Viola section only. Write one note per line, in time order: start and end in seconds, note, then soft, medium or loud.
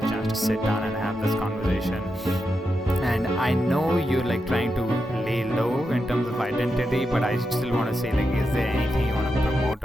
0.02 0.21 C#4 medium
0.02 0.21 A4 medium
0.23 0.31 C#4 soft
0.23 0.31 A4 soft
0.43 0.51 C#4 soft
0.43 0.51 A4 soft
0.63 0.82 C#4 medium
0.63 0.82 A4 medium
0.83 0.91 C#4 soft
0.83 0.91 A4 soft
1.03 1.12 C#4 soft
1.03 1.11 A4 soft
1.24 1.43 C#4 medium
1.24 1.43 A4 medium
1.64 1.83 C#4 soft
1.64 1.83 A4 soft
1.85 1.93 C#4 soft
1.85 1.93 A4 soft
2.25 2.44 C#4 medium
2.25 2.44 A4 soft
2.45 2.53 C#4 soft
2.45 2.53 A4 soft
2.65 2.73 C#4 soft
2.65 2.73 A4 soft
2.86 3.05 C#4 soft
2.86 3.05 A4 soft
3.06 3.14 C#4 soft
3.06 3.14 A4 soft
3.27 3.46 C#4 soft
3.27 3.46 A4 medium
3.47 3.55 C#4 soft
3.47 3.55 A4 soft
3.68 3.76 C#4 soft
3.68 3.76 A4 soft
3.88 4.07 C#4 soft
3.88 4.07 A4 soft
4.08 4.16 C#4 soft
4.08 4.16 A4 soft
4.29 4.37 C#4 soft
4.29 4.37 A4 soft
4.48 4.67 C#4 soft
4.48 4.67 A4 soft
4.89 5.08 D4 soft
4.89 5.08 F#4 soft
5.09 5.17 D4 soft
5.09 5.17 F#4 soft
5.50 5.69 D4 soft
5.50 5.69 F#4 soft
5.70 5.78 D4 soft
5.70 5.78 F#4 soft
5.91 5.99 D4 soft
5.91 5.99 F#4 soft
6.11 6.30 D4 soft
6.11 6.30 F#4 soft
6.32 6.40 D4 soft
6.32 6.40 F#4 soft
6.51 6.70 D4 soft
6.51 6.69 F#4 soft
6.71 6.79 D4 soft
6.71 6.79 F#4 soft
6.91 6.99 D4 soft
6.91 6.99 F#4 soft
7.11 7.30 D4 soft
7.11 7.30 F#4 soft
7.31 7.39 D4 soft
7.31 7.39 F#4 soft
7.52 7.60 D4 soft
7.52 7.60 F#4 soft
7.72 7.91 D4 soft
7.72 7.91 F#4 soft
8.13 8.32 D#4 soft
8.34 8.42 D#4 soft
8.55 8.62 D#4 soft
8.75 8.93 D#4 soft
8.95 9.03 D#4 soft
9.16 9.23 D#4 soft
9.35 9.54 D#4 soft
9.56 9.64 D#4 soft